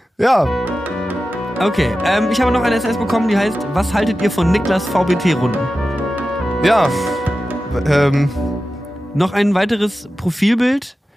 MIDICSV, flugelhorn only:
0, 0, Header, 1, 2, 480
1, 0, Start_track
1, 0, Key_signature, 2, "minor"
1, 0, Tempo, 439560
1, 489, Time_signature, 9, 3, 24, 8
1, 7212, Tempo, 433526
1, 11329, End_track
2, 0, Start_track
2, 0, Title_t, "Flugelhorn"
2, 0, Program_c, 0, 56
2, 486, Note_on_c, 0, 71, 105
2, 740, Note_on_c, 0, 73, 78
2, 757, Note_off_c, 0, 71, 0
2, 951, Note_on_c, 0, 74, 78
2, 967, Note_off_c, 0, 73, 0
2, 1227, Note_on_c, 0, 70, 75
2, 1244, Note_off_c, 0, 74, 0
2, 1433, Note_on_c, 0, 71, 86
2, 1449, Note_off_c, 0, 70, 0
2, 1678, Note_off_c, 0, 71, 0
2, 1685, Note_on_c, 0, 73, 84
2, 1892, Note_on_c, 0, 74, 77
2, 1908, Note_off_c, 0, 73, 0
2, 2140, Note_on_c, 0, 73, 103
2, 2156, Note_off_c, 0, 74, 0
2, 2595, Note_off_c, 0, 73, 0
2, 2601, Note_on_c, 0, 71, 105
2, 2860, Note_on_c, 0, 73, 79
2, 2876, Note_off_c, 0, 71, 0
2, 3089, Note_off_c, 0, 73, 0
2, 3089, Note_on_c, 0, 73, 66
2, 3117, Note_on_c, 0, 71, 74
2, 3134, Note_off_c, 0, 73, 0
2, 3375, Note_off_c, 0, 71, 0
2, 3381, Note_on_c, 0, 70, 60
2, 3627, Note_on_c, 0, 66, 64
2, 3643, Note_off_c, 0, 70, 0
2, 4359, Note_off_c, 0, 66, 0
2, 4814, Note_on_c, 0, 70, 79
2, 5052, Note_off_c, 0, 70, 0
2, 5072, Note_on_c, 0, 71, 68
2, 5314, Note_on_c, 0, 73, 81
2, 5331, Note_off_c, 0, 71, 0
2, 5547, Note_off_c, 0, 73, 0
2, 5554, Note_on_c, 0, 70, 70
2, 5794, Note_on_c, 0, 71, 86
2, 5811, Note_off_c, 0, 70, 0
2, 6054, Note_on_c, 0, 73, 97
2, 6071, Note_off_c, 0, 71, 0
2, 6274, Note_off_c, 0, 73, 0
2, 6280, Note_on_c, 0, 74, 81
2, 6525, Note_on_c, 0, 73, 95
2, 6541, Note_off_c, 0, 74, 0
2, 6994, Note_on_c, 0, 71, 99
2, 7011, Note_off_c, 0, 73, 0
2, 8699, Note_off_c, 0, 71, 0
2, 11329, End_track
0, 0, End_of_file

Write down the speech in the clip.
Ja, Okay, ähm, ich habe noch eine SMS bekommen, die heißt, was haltet ihr von Niklas VBT-Runden? Ja. Ähm, Noch ein weiteres Profilbild.